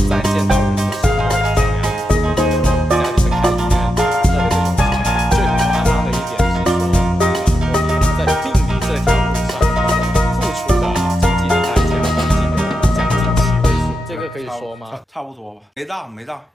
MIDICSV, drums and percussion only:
0, 0, Header, 1, 2, 480
1, 0, Start_track
1, 0, Key_signature, -3, "major"
1, 0, Tempo, 536193
1, 929, Time_signature, 4, 2, 24, 8
1, 13363, End_track
2, 0, Start_track
2, 0, Title_t, "Drums"
2, 219, Note_on_c, 9, 82, 79
2, 221, Note_on_c, 9, 37, 84
2, 221, Note_on_c, 9, 42, 83
2, 308, Note_off_c, 9, 82, 0
2, 311, Note_off_c, 9, 37, 0
2, 311, Note_off_c, 9, 42, 0
2, 344, Note_on_c, 9, 42, 64
2, 434, Note_off_c, 9, 42, 0
2, 454, Note_on_c, 9, 36, 80
2, 458, Note_on_c, 9, 42, 58
2, 460, Note_on_c, 9, 82, 95
2, 543, Note_off_c, 9, 36, 0
2, 548, Note_off_c, 9, 42, 0
2, 550, Note_off_c, 9, 82, 0
2, 692, Note_on_c, 9, 82, 85
2, 695, Note_on_c, 9, 42, 85
2, 781, Note_off_c, 9, 82, 0
2, 785, Note_off_c, 9, 42, 0
2, 825, Note_on_c, 9, 37, 74
2, 825, Note_on_c, 9, 42, 63
2, 914, Note_off_c, 9, 37, 0
2, 914, Note_off_c, 9, 42, 0
2, 923, Note_on_c, 9, 82, 111
2, 931, Note_on_c, 9, 36, 112
2, 934, Note_on_c, 9, 42, 70
2, 1012, Note_off_c, 9, 82, 0
2, 1021, Note_off_c, 9, 36, 0
2, 1023, Note_off_c, 9, 42, 0
2, 1165, Note_on_c, 9, 82, 77
2, 1168, Note_on_c, 9, 37, 87
2, 1168, Note_on_c, 9, 42, 92
2, 1255, Note_off_c, 9, 82, 0
2, 1257, Note_off_c, 9, 37, 0
2, 1257, Note_off_c, 9, 42, 0
2, 1296, Note_on_c, 9, 42, 73
2, 1386, Note_off_c, 9, 42, 0
2, 1406, Note_on_c, 9, 82, 102
2, 1408, Note_on_c, 9, 42, 65
2, 1409, Note_on_c, 9, 36, 89
2, 1495, Note_off_c, 9, 82, 0
2, 1498, Note_off_c, 9, 36, 0
2, 1498, Note_off_c, 9, 42, 0
2, 1643, Note_on_c, 9, 37, 70
2, 1643, Note_on_c, 9, 42, 77
2, 1643, Note_on_c, 9, 82, 74
2, 1732, Note_off_c, 9, 82, 0
2, 1733, Note_off_c, 9, 37, 0
2, 1733, Note_off_c, 9, 42, 0
2, 1769, Note_on_c, 9, 42, 61
2, 1859, Note_off_c, 9, 42, 0
2, 1882, Note_on_c, 9, 42, 58
2, 1882, Note_on_c, 9, 82, 98
2, 1885, Note_on_c, 9, 36, 103
2, 1971, Note_off_c, 9, 82, 0
2, 1972, Note_off_c, 9, 42, 0
2, 1975, Note_off_c, 9, 36, 0
2, 2122, Note_on_c, 9, 82, 76
2, 2123, Note_on_c, 9, 37, 84
2, 2123, Note_on_c, 9, 42, 78
2, 2212, Note_off_c, 9, 82, 0
2, 2213, Note_off_c, 9, 37, 0
2, 2213, Note_off_c, 9, 42, 0
2, 2246, Note_on_c, 9, 42, 61
2, 2335, Note_off_c, 9, 42, 0
2, 2360, Note_on_c, 9, 42, 58
2, 2363, Note_on_c, 9, 36, 84
2, 2371, Note_on_c, 9, 82, 91
2, 2450, Note_off_c, 9, 42, 0
2, 2453, Note_off_c, 9, 36, 0
2, 2460, Note_off_c, 9, 82, 0
2, 2599, Note_on_c, 9, 42, 75
2, 2601, Note_on_c, 9, 82, 74
2, 2689, Note_off_c, 9, 42, 0
2, 2690, Note_off_c, 9, 82, 0
2, 2726, Note_on_c, 9, 37, 76
2, 2726, Note_on_c, 9, 42, 63
2, 2815, Note_off_c, 9, 37, 0
2, 2815, Note_off_c, 9, 42, 0
2, 2839, Note_on_c, 9, 42, 70
2, 2843, Note_on_c, 9, 36, 119
2, 2846, Note_on_c, 9, 82, 90
2, 2929, Note_off_c, 9, 42, 0
2, 2933, Note_off_c, 9, 36, 0
2, 2936, Note_off_c, 9, 82, 0
2, 3078, Note_on_c, 9, 82, 65
2, 3083, Note_on_c, 9, 37, 84
2, 3083, Note_on_c, 9, 42, 74
2, 3168, Note_off_c, 9, 82, 0
2, 3172, Note_off_c, 9, 37, 0
2, 3172, Note_off_c, 9, 42, 0
2, 3207, Note_on_c, 9, 42, 64
2, 3296, Note_off_c, 9, 42, 0
2, 3315, Note_on_c, 9, 82, 101
2, 3316, Note_on_c, 9, 42, 55
2, 3321, Note_on_c, 9, 36, 80
2, 3405, Note_off_c, 9, 42, 0
2, 3405, Note_off_c, 9, 82, 0
2, 3410, Note_off_c, 9, 36, 0
2, 3554, Note_on_c, 9, 82, 74
2, 3555, Note_on_c, 9, 37, 75
2, 3555, Note_on_c, 9, 42, 76
2, 3643, Note_off_c, 9, 82, 0
2, 3644, Note_off_c, 9, 37, 0
2, 3644, Note_off_c, 9, 42, 0
2, 3682, Note_on_c, 9, 42, 61
2, 3771, Note_off_c, 9, 42, 0
2, 3792, Note_on_c, 9, 82, 86
2, 3796, Note_on_c, 9, 42, 66
2, 3800, Note_on_c, 9, 36, 111
2, 3881, Note_off_c, 9, 82, 0
2, 3885, Note_off_c, 9, 42, 0
2, 3890, Note_off_c, 9, 36, 0
2, 4034, Note_on_c, 9, 82, 70
2, 4035, Note_on_c, 9, 37, 79
2, 4035, Note_on_c, 9, 42, 81
2, 4124, Note_off_c, 9, 82, 0
2, 4125, Note_off_c, 9, 37, 0
2, 4125, Note_off_c, 9, 42, 0
2, 4163, Note_on_c, 9, 42, 66
2, 4253, Note_off_c, 9, 42, 0
2, 4275, Note_on_c, 9, 82, 94
2, 4280, Note_on_c, 9, 42, 59
2, 4282, Note_on_c, 9, 36, 75
2, 4365, Note_off_c, 9, 82, 0
2, 4369, Note_off_c, 9, 42, 0
2, 4372, Note_off_c, 9, 36, 0
2, 4405, Note_on_c, 9, 37, 81
2, 4494, Note_off_c, 9, 37, 0
2, 4518, Note_on_c, 9, 42, 82
2, 4518, Note_on_c, 9, 82, 73
2, 4607, Note_off_c, 9, 42, 0
2, 4607, Note_off_c, 9, 82, 0
2, 4644, Note_on_c, 9, 42, 66
2, 4733, Note_off_c, 9, 42, 0
2, 4756, Note_on_c, 9, 82, 95
2, 4758, Note_on_c, 9, 42, 70
2, 4764, Note_on_c, 9, 36, 124
2, 4846, Note_off_c, 9, 82, 0
2, 4848, Note_off_c, 9, 42, 0
2, 4853, Note_off_c, 9, 36, 0
2, 4994, Note_on_c, 9, 82, 74
2, 5006, Note_on_c, 9, 37, 80
2, 5006, Note_on_c, 9, 42, 83
2, 5083, Note_off_c, 9, 82, 0
2, 5096, Note_off_c, 9, 37, 0
2, 5096, Note_off_c, 9, 42, 0
2, 5129, Note_on_c, 9, 42, 75
2, 5219, Note_off_c, 9, 42, 0
2, 5240, Note_on_c, 9, 82, 102
2, 5243, Note_on_c, 9, 42, 59
2, 5245, Note_on_c, 9, 36, 82
2, 5329, Note_off_c, 9, 82, 0
2, 5332, Note_off_c, 9, 42, 0
2, 5334, Note_off_c, 9, 36, 0
2, 5488, Note_on_c, 9, 37, 69
2, 5488, Note_on_c, 9, 42, 81
2, 5488, Note_on_c, 9, 82, 77
2, 5577, Note_off_c, 9, 37, 0
2, 5577, Note_off_c, 9, 42, 0
2, 5578, Note_off_c, 9, 82, 0
2, 5610, Note_on_c, 9, 42, 65
2, 5699, Note_off_c, 9, 42, 0
2, 5715, Note_on_c, 9, 82, 92
2, 5724, Note_on_c, 9, 42, 57
2, 5726, Note_on_c, 9, 36, 102
2, 5804, Note_off_c, 9, 82, 0
2, 5813, Note_off_c, 9, 42, 0
2, 5816, Note_off_c, 9, 36, 0
2, 5962, Note_on_c, 9, 82, 74
2, 5964, Note_on_c, 9, 37, 80
2, 5964, Note_on_c, 9, 42, 88
2, 6052, Note_off_c, 9, 82, 0
2, 6054, Note_off_c, 9, 37, 0
2, 6054, Note_off_c, 9, 42, 0
2, 6084, Note_on_c, 9, 42, 68
2, 6173, Note_off_c, 9, 42, 0
2, 6202, Note_on_c, 9, 42, 58
2, 6207, Note_on_c, 9, 36, 87
2, 6211, Note_on_c, 9, 82, 96
2, 6292, Note_off_c, 9, 42, 0
2, 6297, Note_off_c, 9, 36, 0
2, 6301, Note_off_c, 9, 82, 0
2, 6448, Note_on_c, 9, 42, 77
2, 6450, Note_on_c, 9, 82, 87
2, 6538, Note_off_c, 9, 42, 0
2, 6539, Note_off_c, 9, 82, 0
2, 6578, Note_on_c, 9, 37, 85
2, 6578, Note_on_c, 9, 42, 66
2, 6667, Note_off_c, 9, 37, 0
2, 6667, Note_off_c, 9, 42, 0
2, 6682, Note_on_c, 9, 82, 96
2, 6691, Note_on_c, 9, 36, 122
2, 6693, Note_on_c, 9, 42, 67
2, 6772, Note_off_c, 9, 82, 0
2, 6781, Note_off_c, 9, 36, 0
2, 6783, Note_off_c, 9, 42, 0
2, 6930, Note_on_c, 9, 82, 81
2, 6931, Note_on_c, 9, 37, 77
2, 6931, Note_on_c, 9, 42, 73
2, 7020, Note_off_c, 9, 37, 0
2, 7020, Note_off_c, 9, 42, 0
2, 7020, Note_off_c, 9, 82, 0
2, 7062, Note_on_c, 9, 42, 66
2, 7151, Note_off_c, 9, 42, 0
2, 7173, Note_on_c, 9, 36, 82
2, 7174, Note_on_c, 9, 42, 58
2, 7185, Note_on_c, 9, 82, 105
2, 7262, Note_off_c, 9, 36, 0
2, 7264, Note_off_c, 9, 42, 0
2, 7274, Note_off_c, 9, 82, 0
2, 7412, Note_on_c, 9, 37, 74
2, 7412, Note_on_c, 9, 42, 76
2, 7418, Note_on_c, 9, 82, 71
2, 7501, Note_off_c, 9, 37, 0
2, 7501, Note_off_c, 9, 42, 0
2, 7508, Note_off_c, 9, 82, 0
2, 7536, Note_on_c, 9, 42, 56
2, 7625, Note_off_c, 9, 42, 0
2, 7649, Note_on_c, 9, 42, 54
2, 7652, Note_on_c, 9, 36, 108
2, 7655, Note_on_c, 9, 82, 89
2, 7738, Note_off_c, 9, 42, 0
2, 7741, Note_off_c, 9, 36, 0
2, 7744, Note_off_c, 9, 82, 0
2, 7892, Note_on_c, 9, 37, 78
2, 7892, Note_on_c, 9, 42, 73
2, 7895, Note_on_c, 9, 82, 85
2, 7982, Note_off_c, 9, 37, 0
2, 7982, Note_off_c, 9, 42, 0
2, 7984, Note_off_c, 9, 82, 0
2, 8018, Note_on_c, 9, 42, 58
2, 8107, Note_off_c, 9, 42, 0
2, 8127, Note_on_c, 9, 82, 93
2, 8131, Note_on_c, 9, 42, 61
2, 8132, Note_on_c, 9, 36, 84
2, 8216, Note_off_c, 9, 82, 0
2, 8220, Note_off_c, 9, 42, 0
2, 8222, Note_off_c, 9, 36, 0
2, 8370, Note_on_c, 9, 42, 81
2, 8371, Note_on_c, 9, 82, 78
2, 8459, Note_off_c, 9, 42, 0
2, 8461, Note_off_c, 9, 82, 0
2, 8498, Note_on_c, 9, 37, 83
2, 8498, Note_on_c, 9, 42, 62
2, 8587, Note_off_c, 9, 37, 0
2, 8587, Note_off_c, 9, 42, 0
2, 8613, Note_on_c, 9, 42, 71
2, 8614, Note_on_c, 9, 36, 111
2, 8614, Note_on_c, 9, 82, 101
2, 8703, Note_off_c, 9, 42, 0
2, 8704, Note_off_c, 9, 36, 0
2, 8704, Note_off_c, 9, 82, 0
2, 8847, Note_on_c, 9, 82, 82
2, 8853, Note_on_c, 9, 37, 92
2, 8853, Note_on_c, 9, 42, 82
2, 8937, Note_off_c, 9, 82, 0
2, 8942, Note_off_c, 9, 37, 0
2, 8942, Note_off_c, 9, 42, 0
2, 8980, Note_on_c, 9, 42, 71
2, 9069, Note_off_c, 9, 42, 0
2, 9087, Note_on_c, 9, 82, 96
2, 9091, Note_on_c, 9, 42, 67
2, 9093, Note_on_c, 9, 36, 92
2, 9177, Note_off_c, 9, 82, 0
2, 9181, Note_off_c, 9, 42, 0
2, 9183, Note_off_c, 9, 36, 0
2, 9324, Note_on_c, 9, 82, 75
2, 9337, Note_on_c, 9, 37, 75
2, 9337, Note_on_c, 9, 42, 81
2, 9413, Note_off_c, 9, 82, 0
2, 9427, Note_off_c, 9, 37, 0
2, 9427, Note_off_c, 9, 42, 0
2, 9459, Note_on_c, 9, 42, 66
2, 9548, Note_off_c, 9, 42, 0
2, 9566, Note_on_c, 9, 82, 100
2, 9572, Note_on_c, 9, 42, 63
2, 9573, Note_on_c, 9, 36, 105
2, 9656, Note_off_c, 9, 82, 0
2, 9662, Note_off_c, 9, 36, 0
2, 9662, Note_off_c, 9, 42, 0
2, 9808, Note_on_c, 9, 37, 83
2, 9808, Note_on_c, 9, 42, 86
2, 9811, Note_on_c, 9, 82, 74
2, 9897, Note_off_c, 9, 37, 0
2, 9897, Note_off_c, 9, 42, 0
2, 9900, Note_off_c, 9, 82, 0
2, 9933, Note_on_c, 9, 42, 65
2, 10023, Note_off_c, 9, 42, 0
2, 10047, Note_on_c, 9, 42, 61
2, 10047, Note_on_c, 9, 82, 100
2, 10051, Note_on_c, 9, 36, 86
2, 10136, Note_off_c, 9, 82, 0
2, 10137, Note_off_c, 9, 42, 0
2, 10141, Note_off_c, 9, 36, 0
2, 10287, Note_on_c, 9, 42, 79
2, 10293, Note_on_c, 9, 82, 74
2, 10376, Note_off_c, 9, 42, 0
2, 10382, Note_off_c, 9, 82, 0
2, 10417, Note_on_c, 9, 37, 82
2, 10417, Note_on_c, 9, 42, 64
2, 10506, Note_off_c, 9, 37, 0
2, 10506, Note_off_c, 9, 42, 0
2, 10528, Note_on_c, 9, 82, 92
2, 10529, Note_on_c, 9, 38, 72
2, 10533, Note_on_c, 9, 36, 116
2, 10618, Note_off_c, 9, 82, 0
2, 10619, Note_off_c, 9, 38, 0
2, 10622, Note_off_c, 9, 36, 0
2, 10771, Note_on_c, 9, 82, 78
2, 10774, Note_on_c, 9, 38, 64
2, 10861, Note_off_c, 9, 82, 0
2, 10864, Note_off_c, 9, 38, 0
2, 10899, Note_on_c, 9, 38, 67
2, 10989, Note_off_c, 9, 38, 0
2, 11013, Note_on_c, 9, 36, 87
2, 11014, Note_on_c, 9, 48, 71
2, 11014, Note_on_c, 9, 82, 92
2, 11102, Note_off_c, 9, 36, 0
2, 11104, Note_off_c, 9, 48, 0
2, 11104, Note_off_c, 9, 82, 0
2, 11254, Note_on_c, 9, 48, 74
2, 11258, Note_on_c, 9, 82, 69
2, 11344, Note_off_c, 9, 48, 0
2, 11348, Note_off_c, 9, 82, 0
2, 11374, Note_on_c, 9, 47, 65
2, 11464, Note_off_c, 9, 47, 0
2, 11486, Note_on_c, 9, 82, 97
2, 11488, Note_on_c, 9, 47, 79
2, 11492, Note_on_c, 9, 36, 102
2, 11576, Note_off_c, 9, 82, 0
2, 11577, Note_off_c, 9, 47, 0
2, 11581, Note_off_c, 9, 36, 0
2, 11730, Note_on_c, 9, 45, 88
2, 11731, Note_on_c, 9, 82, 79
2, 11819, Note_off_c, 9, 45, 0
2, 11820, Note_off_c, 9, 82, 0
2, 11855, Note_on_c, 9, 45, 79
2, 11945, Note_off_c, 9, 45, 0
2, 11968, Note_on_c, 9, 82, 94
2, 11969, Note_on_c, 9, 45, 93
2, 11972, Note_on_c, 9, 36, 85
2, 12058, Note_off_c, 9, 45, 0
2, 12058, Note_off_c, 9, 82, 0
2, 12062, Note_off_c, 9, 36, 0
2, 12214, Note_on_c, 9, 36, 103
2, 12215, Note_on_c, 9, 49, 84
2, 12221, Note_on_c, 9, 82, 89
2, 12303, Note_off_c, 9, 36, 0
2, 12305, Note_off_c, 9, 49, 0
2, 12311, Note_off_c, 9, 82, 0
2, 13363, End_track
0, 0, End_of_file